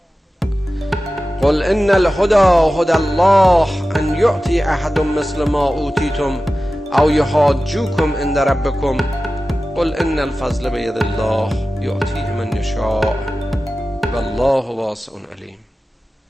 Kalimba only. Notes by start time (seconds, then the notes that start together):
0.42 G4
0.67 D4
0.81 D5
1.06 F5
1.17 F4
1.43 G4
1.57 D5
1.82 A#4
1.93 G4
2.19 D4
2.32 D5
2.58 F5
2.69 F4
2.94 G4
3.08 D5
3.33 A#4
3.45 G4
3.70 D4
3.84 D5
4.09 F5
4.20 F4
4.46 G4
4.59 D5
4.85 A#4
4.96 G4
5.22 D4
5.35 D5
5.60 F5
5.72 F4
5.97 G4
6.10 D5
6.36 A#4
6.47 G4
6.73 D4
6.86 D5
7.11 F5
7.23 F4
7.48 G4
7.61 D5
7.73 D5
7.87 A#4
7.98 G5
8.24 G5
8.37 G4
8.49 G4
8.74 D4
8.88 D5
9.13 F5
9.24 F4
9.50 G4
9.63 D5
9.88 A#4
10.00 G4
10.25 D4
10.39 D5
10.64 F5
10.76 F4
11.01 G4
11.14 D5
11.40 A#4
11.51 G4
11.77 D4
11.90 D5
12.16 F5
12.27 F4
12.52 G4
12.66 D5
12.91 A#4
13.03 G4
13.28 D4
13.41 D5
13.67 F5
13.78 F4
14.03 G4
14.17 D5
14.42 A#4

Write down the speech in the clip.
قل ان الهدى هدى الله ان يعطي احد مثل ما اوتيتم او يحاجوكم عند ربكم. قل ان الفضل بید الله. یعطیه من یشاء والله واسع علیم